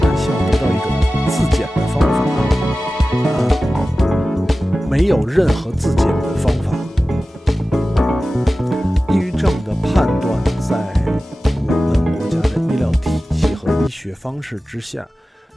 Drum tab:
HH |x-oxx-oxx-oxx-ox|x-oxx-oxx-oxx-ox|x---x---x---x---|x-o-x-o-x-o-x-o-|
SD |----o-------o---|----o-------o---|----o-------o---|----o-------o---|
BD |o---o---o---o---|o---o---o---o---|o---o---o---o---|o---o---o---o---|

HH |x-o-x-o-x-o-x-o-|x-o-x-o-x-o-x-o-|x-o-x-o-x-o-x-o-|
SD |----o-------o---|----o-------o---|----o-------o---|
BD |o---o---o---o---|o---o---o---o---|o---o---o---o---|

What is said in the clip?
他希望得到一种自检的方法啊啊，没有任何自检的方法。抑郁症的判断在我们国家的医疗体系和医学方式之下，